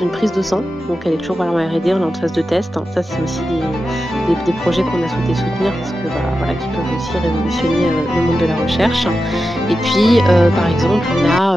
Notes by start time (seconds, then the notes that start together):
Already playing: C5
0.03 E2 G3 G4 C5
0.18 F4
0.30 C4
0.42 E4
0.54 D4
0.79 C4
0.93 E4
1.04 F2 A3 D4 D5
1.31 A3 C4 D4
1.56 G2 B3 B4
1.83 B3 D4
2.34 B3 D4
2.85 B3 D4
3.07 C2 C3 E3 C4 E4 E5
3.11 C3
3.35 F3 E4 F4 F5
3.59 C2 C3 G3 E4 G4 G5
3.73 A3 A4 A5
3.85 B3 E4 B4 B5
4.06 A3 D4 F4 A5
4.10 C2 C3 A3 D4 A4
4.35 G3 D4 G4 G5
4.47 A3 A4 A5
4.57 B1 B2 B3 D4 G4 B4 B5
4.72 C4 C5 C6
4.84 B3 D4 B4 B5
5.09 B1 B2 A3 D4 A4 A5
5.34 G3 D4 G4 G5
5.59 B1 B2 E3 D4 E4 E5
5.72 F3 F4 F5
5.84 G3 D4 G4 G5
6.06 C2 C3 E3 C4 E4 G4 E5
6.33 F3 C4 F4 F5
6.58 C2 C3 G3 C4 G4 G5
6.72 A3 A4 A5
6.83 B3 C4 B4 B5
7.07 D2 A3 B3 F4 A4 A5
7.33 G3 B3 G4 G5
7.46 B3 B4 B5
7.55 E1 E2 C4 E4 C5
7.59 C4 C6
7.71 D4 D5 D6
7.83 C4 C5 C6
8.07 E1 E2 B3 C4 B4 B5
8.32 A3 C4 A4 A5
8.57 E1 E2 G3 C4 G4 G5
8.70 A3 A4 A5
8.82 B3 C4 B4 B5
9.02 A3 C4 E4
9.06 A1 A2 E3 C4 E4 E5
9.30 F3 C4 F4 F5
9.55 A1 A2 G3 C4 G4 G5
9.68 A3 A4 A5
9.80 C4 C5 C6
10.01 G1 G2 B3 E4 B4 B5
10.05 G2 B3
10.29 E4
10.41 G3 G4 G5
10.50 C4 D4 A4 A5
10.54 F1 F2 A3
10.79 B3 C4 B4 B5
11.03 F1 F2 C4 C5 C6
11.16 D4 D5 D6
11.27 C4 E4 E5 E6